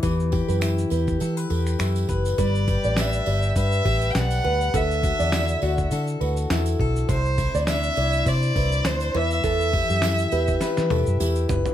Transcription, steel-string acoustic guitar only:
X:1
M:4/4
L:1/16
Q:"Swing 16ths" 1/4=102
K:Em
V:1 name="Steel-string acoustic guitar"
E,2 G2 E2 G2 A B G2 E2 B2 | G,2 G2 D2 G2 B2 G2 D2 B2 | D,2 F2 E2 F2 A2 F2 E2 A2 | C,2 E2 D2 E2 c2 E2 D2 E,2 |
E,2 G2 E2 G2 B2 G2 E2 B2 |]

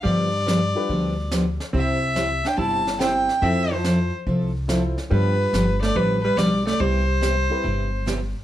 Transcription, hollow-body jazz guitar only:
X:1
M:4/4
L:1/8
Q:"Swing" 1/4=142
K:C
V:1 name="Hollow-body jazz guitar" clef=bass
G,6 z2 | C3 D E2 C2 | C F,2 z4 z | G,3 A, G, G, G, A, |
G,6 z2 |]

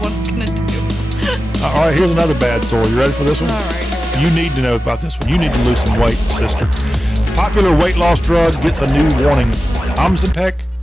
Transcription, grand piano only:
X:1
M:4/4
L:1/16
Q:1/4=139
K:F#m
V:1 name="Grand piano"
[E,E]3 z [E,E]12 | [Cc]6 [B,B]6 [Cc]3 z | [Ee]3 z [Ff]12 | z16 |
z16 | z16 |]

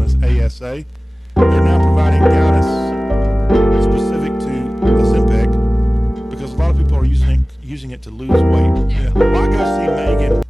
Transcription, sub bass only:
X:1
M:4/4
L:1/8
Q:"Swing 16ths" 1/4=69
K:Gdor
V:1 name="Sub bass" clef=bass
C,, z2 E,,3 z _A,,, | G,,, z2 B,,,3 z ^C,, | C,, z2 E,, G,,,2 z _A,,, |]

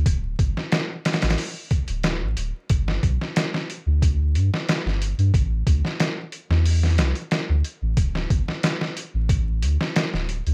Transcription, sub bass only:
X:1
M:4/4
L:1/16
Q:1/4=91
K:Gmix
V:1 name="Sub bass" clef=bass
D,,,2 G,,, z4 A,,, z3 D,,,2 A,,, D,,, z | G,,,2 B,,, z4 D,,3 G,, z2 G,,,2 G,, | A,,,2 D,, z4 E,,3 C,, z2 D,, z A,,, | D,,,2 G,,, z4 A,,,3 D,, z2 D,,,2 D,, |]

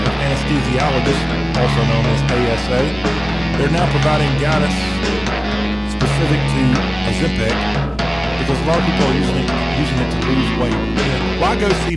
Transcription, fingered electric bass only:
X:1
M:4/4
L:1/16
Q:1/4=60
K:C#m
V:1 name="Fingered electric bass" clef=bass
C,,,3 E,,,3 C,,,3 F,,,3 E,,,3 C,,,- | C,,,2 F,,,3 G,,,3 C,,,3 F,,,3 G,,, C,,, | E,,,3 F,,,3 E,,,3 A,,,3 F,,,3 E,,, |]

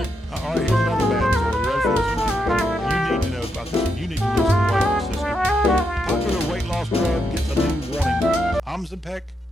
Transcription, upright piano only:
X:1
M:3/4
L:1/8
Q:"Swing" 1/4=188
K:Dm
V:1 name="Upright piano"
z3 [F,A,CEG]3 | [^F,^A,^B,^D^G]3 z2 [=G,A,=D=F=A] | z3 [G,B,DFA]3 | z [B,C_DEG] z3 [A,CEFG] |
z3 [A,CEFG]3 | [^G,=B,^CD^F]3 z2 [=G,_B,D_EG] | z2 [G,B,D_EF]3 z | z [G,A,^B,^C^E]3 z [^E,A,B,D=E] |
z3 [F,A,CDE]3 |]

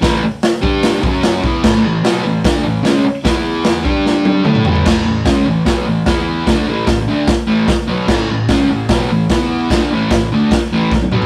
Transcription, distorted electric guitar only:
X:1
M:4/4
L:1/8
Q:1/4=149
K:Amix
V:1 name="Distorted electric guitar" clef=bass
[A,,E,A,] z2 [G,DG]2 [F,CF]2 [E,B,E] | [A,,E,A,] [A,,E,] [B,,F,B,] [A,,E,] [D,A,D] [A,,E,] [C,^G,C] z | [E,B,E]3 [G,DG]3 [A,EA] [A,,E,A,] | [K:A] [A,,E,A,] [A,,E,] [C,G,C] [A,,E,] [B,,F,B,] [A,,E,] [E,B,E]2 |
[D,A,D] [A,,E,A,] [A,,E,] [D,A,D] z [A,,E,A,] z [B,,F,B,] | [A,,E,A,] [A,,E,] [C,G,C] [A,,E,] [B,,F,B,] [A,,E,] [E,B,E]2 | [D,A,D] [A,,E,A,] [A,,E,] [D,A,D] z [A,,E,A,] z [B,,F,B,] |]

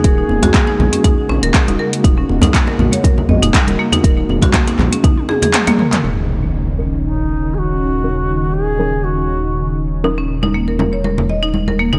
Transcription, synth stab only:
X:1
M:4/4
L:1/8
Q:"Swing 16ths" 1/4=120
K:Ebm
V:1 name="Synth stab"
z8 | z8 | z8 | [G,DEFB]3 [F,G,DEB]4- [F,G,DEB] |
[F,G,DEB]3 [F,G,DEB]4- [F,G,DEB] | [G,DEFB]3 [G,DEFB]4- [G,DEFB] |]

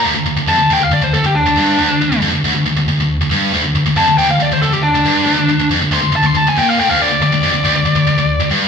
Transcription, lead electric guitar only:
X:1
M:4/4
L:1/16
Q:1/4=138
K:Dm
V:1 name="Lead electric guitar"
z4 a2 g f d c A G D4- | D4 z12 | z4 a2 g f d c A G D4- | D4 z2 c'2 a c' a ^g =g f g f |
d2 d12 z2 |]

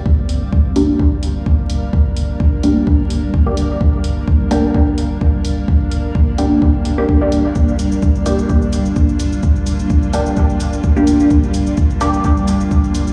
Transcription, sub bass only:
X:1
M:4/4
L:1/8
Q:"Swing 16ths" 1/4=128
K:Gm
V:1 name="Sub bass" clef=bass
z G,,, z G,,, z G,,, z G,,, | z G,,, z G,,, z G,,, z G,,, | z G,,, z G,,, z G,,, z G,,, | z G,,, z G,,, z G,,, z G,,, |
z G,,, z G,,, z G,,, z G,,, | z G,,, z G,,, z G,,, z G,,, | z G,,, z G,,, z G,,, z G,,, |]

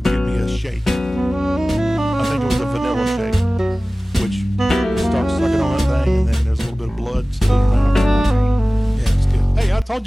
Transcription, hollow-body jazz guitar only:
X:1
M:4/4
L:1/8
Q:"Swing" 1/4=73
K:A
V:1 name="Hollow-body jazz guitar"
[F,B,C] z [F,B,C]3 z3 | z3 [F,^A,E=G]3 z2 | z3 [F,A,D] z4 |]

